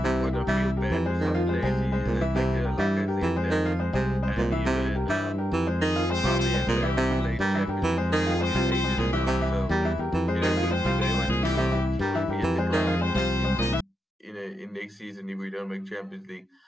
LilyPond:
<<
  \new Staff \with { instrumentName = "Upright piano" } { \time 4/4 \key f \minor \tempo 4 = 208 <e e' e''>4 <g g' bes'>8 <e e' e''>4 <g g' bes'>4 <aes aes' c''>8~ | <aes aes' c''>8 <f f' f''>8 <aes aes' c''>8 <aes aes' c''>4 <aes aes' c''>4 <e e' e''>8 | <e e' e''>4 <g g' bes'>8 <e e' e''>4 <g g' bes'>4 <aes aes' c''>8~ | <aes aes' c''>8 <f f' f''>8 <aes aes' c''>8 <aes aes' c''>4 <aes aes' c''>4 <e e' e''>8 |
<e e' e''>4 <g g' bes'>8 <e e' e''>4 <g g' bes'>4 <aes aes' c''>8 | r8 <f f' f''>8 <aes aes' c''>8 <f f' f''>4 <aes aes' c''>4 <e e' e''>8 | <e e' e''>8 <e e' e''>4 <g g' bes'>8 <e e' e''>8 <g g' bes'>4 <aes aes' c''>8~ | <aes aes' c''>8 <f f' f''>8 <aes aes' c''>8 <f f' f''>4 <aes aes' c''>4 <e e' e''>8 |
<e e' e''>8 <e e' e''>4 <g g' bes'>8 <e e' e''>8 <g g' bes'>4 <aes aes' c''>8~ | <aes aes' c''>8 <f f' f''>8 <aes aes' c''>8 <f f' f''>4 <aes aes' c''>4 <e e' e''>8 | <e e' e''>8 <e e' e''>4 <g g' bes'>8 <e e' e''>8 <g g' bes'>4 <aes aes' c''>8~ | <aes aes' c''>8 <f f' f''>8 <aes aes' c''>8 <f f' f''>4 <aes aes' c''>4 <e e' e''>8 | }
  \new Staff \with { instrumentName = "Horn section" } { \time 4/4 \key f \minor r1 | r1 | r1 | r1 |
r1 | <aes aes'>4 <c' c''>4 <c' c''>4 <aes aes'>8 <g g'>8~ | <g g'>4 r2. | <aes aes'>4 <c' c''>4 <c' c''>4 <aes aes'>8 <g g'>8~ |
<g g'>4 r2. | <aes aes'>4 <c' c''>4 <c' c''>4 <aes aes'>8 <g g'>8~ | <g g'>4 r2. | <aes aes'>4 <c' c''>8 <c' c''>4. <ees' ees''>8 <e' e''>8 | }
  \new Staff \with { instrumentName = "Baritone saxophone" } { \clef bass \time 4/4 \key f \minor c4. g4. e4 | ees4. c4. bes,4 | c4. g4. e4 | ees4. c4. bes,4 |
c4. g4. e4 | ees4. c4. bes,4 | c4. g4. e4 | ees4. c4. bes,4 |
c4. g4. e4 | ees4. c4. bes,4 | c4. g4. e4 | ees4. c4. bes,4 | }
  \new Staff \with { instrumentName = "Fingered electric bass" } { \clef bass \time 4/4 \key f \minor c,4. c,4. f,4~ | f,4. c,4. c,4~ | c,4. g,4. f,4~ | f,4. c,4. c,4~ |
c,4. g,4. f,4~ | f,4. c,4. c,4~ | c,4. g,4 g,8 f,4~ | f,4. c,4. c,4~ |
c,4. e,4 e,8 f,4~ | f,4. c,4. c,4~ | c,4. g,4 g,8 f,4~ | f,4. c,4. c,4 | }
>>